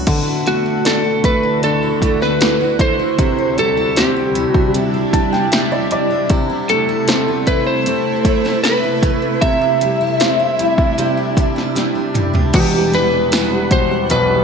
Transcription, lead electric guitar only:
0.47 0.87 F#4 medium
0.87 1.22 A4 medium
1.25 1.61 B4 medium
1.64 2.22 A4 medium
2.22 2.76 B4 medium
2.81 3.59 C5 medium
3.59 3.99 A4 medium
3.98 4.49 G4 medium
4.49 4.71 F#4 medium
6.70 7.43 A4 medium
7.47 7.66 B4 medium
7.67 8.63 C5 medium
8.64 9.44 B4 medium
9.41 11.72 E5 loud
12.56 12.95 G4 medium
12.94 13.72 B4 medium
13.72 14.08 C5 loud
14.11 14.44 B4 loud

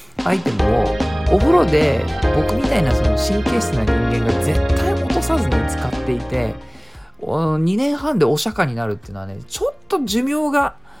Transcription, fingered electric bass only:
0.59 0.94 G#1 medium
1.00 1.35 D#2 medium
1.41 1.76 C2 medium
1.82 2.10 E2 medium
2.09 2.21 F#1 medium
2.23 2.58 F1 medium
2.64 2.99 G#1 medium
3.04 3.48 C2 medium
3.47 3.69 F2 medium
3.74 3.86 B1 medium
3.88 4.23 A#1 loud
4.29 4.64 F2 medium
4.70 5.05 F2 medium
5.10 5.37 A#1 medium
5.37 5.50 E2 medium
5.52 5.87 D#2 medium
5.94 6.28 A#1 medium
6.34 6.69 A#1 medium
6.75 6.97 C#2 medium
7.02 7.14 E2 medium

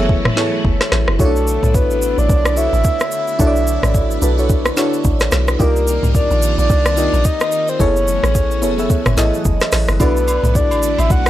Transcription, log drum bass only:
0.00 0.31 F#1 loud
0.65 0.79 F#1 loud
0.92 1.06 A1 medium
1.08 1.18 F#1 medium
1.19 1.58 B1 loud
1.63 1.92 B1 loud
1.91 2.15 A1 medium
2.18 2.28 A1 loud
2.29 2.68 B1 loud
2.73 2.83 A1 medium
3.40 3.78 B1 loud
3.83 4.18 A1 medium
4.22 4.71 B1 loud
5.05 5.29 A1 loud
5.32 5.57 B1 medium
5.60 5.99 C2 loud
6.03 6.28 C2 medium
6.31 6.55 A#1 loud
6.58 6.69 A#1 medium
6.70 7.09 C2 loud
7.13 7.24 A#1 medium
7.80 8.19 F#1 loud
8.23 8.64 A1 loud
8.63 8.87 F#1 loud
9.06 9.16 F#1 medium
9.17 9.32 A1 medium
9.45 9.59 F#1 loud
9.73 9.87 A1 medium
9.88 9.99 F#1 loud
10.00 10.39 B1 loud
10.43 10.73 B1 loud
10.71 10.96 A1 medium
10.99 11.09 A1 medium
11.10 11.29 B1 loud

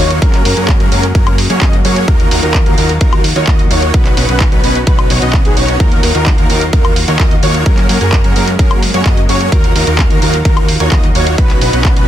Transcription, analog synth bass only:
0.00 0.20 D#2 loud
0.22 0.43 F#2 loud
0.45 0.55 F#2 medium
0.57 0.78 F#2 loud
0.80 0.89 F#2 loud
0.92 1.13 F#2 medium
1.15 1.48 F#2 medium
1.50 1.59 F#2 loud
1.62 1.82 F#2 medium
1.85 2.06 F#2 loud
2.08 2.29 D#2 loud
2.31 2.41 D#2 medium
2.43 2.64 D#2 loud
2.66 2.76 D#2 loud
2.78 2.99 D#2 loud
3.01 3.34 D#2 loud
3.36 3.45 D#2 loud
3.48 3.69 D#2 loud
3.71 3.92 D#2 loud
3.94 4.15 B1 medium
4.17 4.27 B1 loud
4.29 4.50 B1 loud
4.52 4.62 B1 loud
4.64 4.85 B1 loud
4.87 5.08 B1 loud
5.10 5.20 B1 loud
5.22 5.43 B1 loud
5.45 5.55 B1 loud
5.57 5.78 B1 medium
5.80 6.01 D#2 medium
6.03 6.13 D#2 medium
6.15 6.36 D#2 loud
6.38 6.48 D#2 loud
6.50 6.71 D#2 loud
6.73 7.06 D#2 medium
7.08 7.17 D#2 loud
7.20 7.41 D#2 loud
7.43 7.64 D#2 loud
7.66 7.87 F#2 loud
7.89 7.99 F#2 loud
8.01 8.22 F#2 loud
8.24 8.34 F#2 loud
8.36 8.57 F#2 loud
8.59 8.92 F#2 loud
8.94 9.03 F#2 loud
9.06 9.27 F#2 loud
9.29 9.50 F#2 loud
9.52 9.73 D#2 loud
9.76 9.85 D#2 loud
9.87 10.08 D#2 loud
10.10 10.20 D#2 loud
10.22 10.43 D#2 loud
10.45 10.78 D#2 medium
10.80 10.90 D#2 loud
10.92 11.13 D#2 loud
11.15 11.36 D#2 loud
11.38 11.59 B1 loud
11.62 11.71 B1 loud
11.73 11.94 B1 loud
11.97 12.06 B1 loud

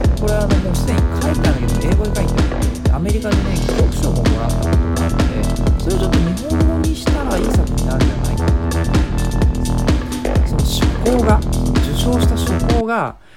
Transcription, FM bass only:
0.04 0.15 E1 loud
0.17 0.62 E1 loud
0.64 0.85 E1 loud
0.88 1.20 E2 loud
1.21 1.32 E2 loud
1.34 1.56 E1 loud
1.58 1.79 E1 loud
1.81 2.14 E1 loud
2.15 2.50 E1 loud
3.32 3.67 E1 loud
3.79 3.90 E1 loud
3.92 4.37 E1 loud
4.39 4.60 E1 loud
4.62 4.95 E2 loud
4.96 5.07 E2 loud
5.09 5.31 E1 loud
5.33 5.54 E1 loud
5.56 5.89 E1 loud
5.90 6.25 E1 loud
6.50 6.82 E2 loud
7.54 7.65 E1 loud
7.67 8.12 E1 loud
8.14 8.35 E1 loud
8.37 8.70 E2 loud
8.71 8.82 E2 loud
8.84 9.06 E1 loud
9.08 9.29 E1 loud
9.31 9.63 E1 loud
9.65 10.00 E1 loud
10.48 10.81 E1 loud
10.82 11.04 E1 loud
11.19 11.28 D2 loud
11.29 11.40 E1 loud
11.42 11.87 E1 loud
11.89 12.10 E1 loud
12.12 12.45 E2 loud
12.46 12.57 E2 loud
12.59 12.81 E1 loud

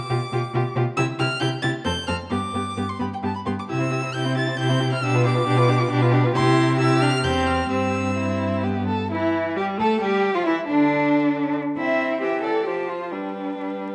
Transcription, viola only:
0.10 0.18 F4 medium
0.33 0.41 F4 medium
0.54 0.62 F4 medium
0.77 0.85 F4 medium
0.97 1.05 E4 medium
1.19 1.27 E4 medium
1.41 1.49 E4 medium
1.63 1.71 E4 medium
1.85 1.93 C4 medium
2.08 2.16 C4 medium
2.31 2.39 B3 medium
2.54 2.62 B3 medium
2.77 2.85 B3 medium
2.99 3.07 B3 medium
3.23 3.31 B3 medium
3.46 3.54 B3 medium
3.69 3.82 E4 medium
3.80 3.93 C4 medium
3.92 4.05 E4 medium
4.03 4.14 C4 medium
4.15 4.27 E4 medium
4.25 4.38 C4 medium
4.36 4.50 E4 medium
4.48 4.58 C4 medium
4.59 4.71 E4 medium
4.70 4.81 C4 medium
4.80 4.93 E4 medium
4.91 5.02 C4 medium
5.02 5.15 D4 medium
5.14 5.27 F4 medium
5.25 5.38 D4 medium
5.36 5.46 F4 medium
5.47 5.59 D4 medium
5.57 5.70 F4 medium
5.68 5.81 D4 medium
5.79 5.90 F4 medium
5.90 6.04 D4 medium
6.02 6.15 F4 medium
6.13 6.27 D4 medium
6.25 6.35 F4 medium
6.35 6.76 E4 loud
6.79 7.01 E4 medium
7.02 7.10 D4 medium
7.24 7.69 C4 medium
7.70 8.65 C4 medium
8.63 8.90 B3 medium
9.11 9.58 E3 medium
9.56 9.79 G3 medium
9.78 10.01 A3 medium
10.01 10.34 G3 medium
10.35 10.46 F3 medium
10.47 10.55 E3 medium
10.69 11.55 D3 medium
11.78 12.23 C4 medium
12.21 12.65 E3 medium
12.66 13.14 F3 medium
13.12 13.53 G3 soft
13.59 13.95 G3 soft

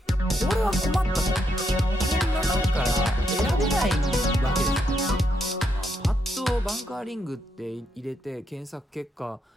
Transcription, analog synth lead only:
3.49 3.56 B4 loud
3.60 3.67 C#4 medium
3.71 3.77 C#4 medium
3.81 3.88 B4 medium
3.92 3.99 C#4 medium
4.03 4.09 C#4 medium
4.13 4.20 B4 loud
4.24 4.31 C#4 medium
4.34 4.41 C#4 medium
4.45 4.52 B4 loud
4.56 4.63 C#4 medium
4.66 4.73 C#4 medium
4.88 4.94 C#4 medium
4.98 5.05 C#4 medium
5.09 5.16 B4 medium

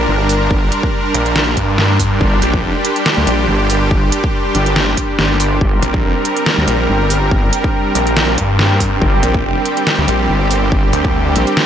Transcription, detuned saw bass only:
1.14 1.55 A#1 loud
1.57 2.19 G2 loud
2.42 2.62 A#1 loud
2.63 2.73 F1 medium
3.27 3.47 A#1 medium
5.83 6.02 A#1 loud
6.04 6.13 F1 medium
6.68 6.87 A#1 loud
7.95 8.36 A#1 loud
8.38 9.00 G2 loud
9.23 9.43 A#1 loud
9.44 9.54 F1 medium
10.08 10.28 A#1 loud
10.93 11.34 D2 loud

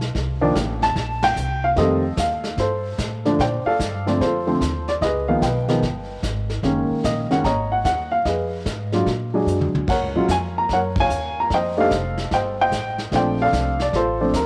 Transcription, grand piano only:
0.41 0.54 D#3 medium
0.41 0.54 F3 medium
0.41 0.54 A#3 medium
0.41 0.54 D4 medium
0.83 1.24 A5 loud
1.24 1.65 G5 loud
1.64 1.69 F5 medium
1.77 2.01 D#3 medium
1.77 2.01 G3 soft
1.77 2.02 A3 soft
1.77 2.02 C4 medium
1.77 2.55 A4 medium
1.77 2.19 D#5 medium
2.19 2.56 F5 medium
2.60 3.36 A4 soft
2.60 3.22 C5 medium
3.25 3.38 D3 medium
3.25 3.38 F3 medium
3.25 3.38 A3 medium
3.25 3.38 D4 medium
3.41 4.17 C5 medium
3.41 3.66 D5 medium
3.41 3.47 G5 medium
3.66 4.21 A4 medium
3.66 4.07 D5 medium
3.66 4.04 F5 medium
4.07 4.19 D3 medium
4.07 4.19 F3 soft
4.07 4.19 A3 soft
4.07 4.19 C4 medium
4.07 4.22 D5 medium
4.21 4.99 F4 soft
4.21 4.99 A4 soft
4.21 4.90 C5 medium
4.47 4.60 D3 medium
4.47 4.59 F3 medium
4.47 4.59 A3 soft
4.47 4.60 C4 medium
4.89 4.94 D5 medium
5.02 5.80 G#4 soft
5.02 5.43 B4 medium
5.02 5.27 D#5 medium
5.28 5.41 D#3 medium
5.28 5.41 F3 medium
5.28 5.41 G#3 medium
5.28 5.41 B3 medium
5.28 5.42 F5 medium
5.42 6.20 B4 soft
5.42 6.20 D#5 soft
5.42 6.19 G5 medium
5.69 5.81 D#3 medium
5.69 5.82 F3 medium
5.69 5.82 G#3 medium
5.69 5.82 B3 medium
6.64 7.26 D#3 medium
6.64 7.26 G#3 soft
6.64 7.26 A#3 medium
6.64 7.26 C#4 medium
7.05 7.32 D#5 medium
7.31 7.43 D#3 medium
7.31 7.43 G#3 medium
7.31 7.43 A#3 medium
7.31 7.43 C#4 medium
7.31 7.44 F#5 medium
7.45 8.22 C#5 medium
7.45 8.23 D#5 medium
7.45 7.72 A#5 medium
7.72 7.84 F#5 medium
7.85 8.13 F#5 medium
8.12 8.26 F5 medium
8.26 9.04 G#4 soft
8.26 9.04 B4 soft
8.26 9.03 D#5 medium
8.93 9.06 F#3 medium
8.93 9.06 G#3 soft
8.93 9.06 D4 soft
8.93 9.06 F4 medium
9.34 9.85 F#3 medium
9.34 9.86 G#3 medium
9.34 9.86 D4 medium
9.34 9.86 G#4 medium
9.89 10.66 A#4 medium
9.89 10.66 C#5 medium
9.89 10.30 F#5 medium
10.16 10.28 F#3 medium
10.16 10.28 G#3 medium
10.16 10.28 C#4 medium
10.16 10.28 F4 medium
10.31 10.37 G#5 medium
10.58 10.71 A#5 medium
10.73 11.48 A#4 medium
10.73 10.99 C#5 medium
10.73 10.79 F#5 medium
11.00 11.49 C#5 medium
11.00 11.49 F5 medium
11.00 11.40 G#5 loud
11.40 11.51 A#5 medium
11.54 11.79 C5 medium
11.54 12.29 D#5 medium
11.54 11.60 G5 medium
11.77 11.90 G3 medium
11.77 11.90 A3 medium
11.77 11.90 D4 medium
11.77 11.90 D#4 medium
11.77 12.56 A4 medium
11.77 12.33 C5 medium
11.77 12.17 F5 medium
12.34 12.60 C5 medium
12.34 12.60 D#5 medium
12.34 12.40 G5 medium
12.61 13.10 C5 medium
12.61 13.10 D#5 medium
12.61 12.98 G5 loud
13.13 13.74 F3 medium
13.13 13.75 A3 medium
13.13 13.75 C4 soft
13.13 13.75 D4 medium
13.13 13.91 C5 medium
13.13 13.40 D5 medium
13.13 13.41 G5 medium
13.42 13.94 A4 medium
13.42 13.80 D5 medium
13.42 13.78 F5 medium
13.82 13.95 D5 medium
13.96 14.45 F4 medium
13.96 14.45 A4 medium
13.96 14.37 C5 medium
14.21 14.33 F3 medium
14.21 14.33 A3 soft
14.21 14.33 C4 soft
14.21 14.33 D4 medium
14.36 14.45 A#4 medium

